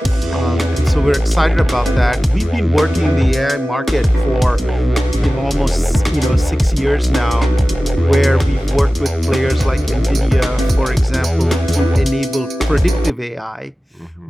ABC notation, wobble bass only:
X:1
M:4/4
L:1/16
Q:"Swing 16ths" 1/4=110
K:Ador
V:1 name="Wobble bass" clef=bass
A,,, E,,4 D,,3 A,,,3 C,, G,,,4 | A,,, E,,4 E,,3 z4 A,,,4 | E,,, B,,,4 A,,,3 E,,,3 G,,, D,,4 | E,,, B,,,4 B,,,3 E,,,2 E,,4 G,,,2 |
A,,, E,,4 D,,3 A,,,3 C,, G,,,4 | A,,, E,,4 E,,3 z4 A,,,4 |]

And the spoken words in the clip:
Um, and so we're excited about that. We've been working in the AI market for, you know, almost you know six years now, where we've worked with players like NVIDIA, for example, to enable predictive AI, mm-hmm.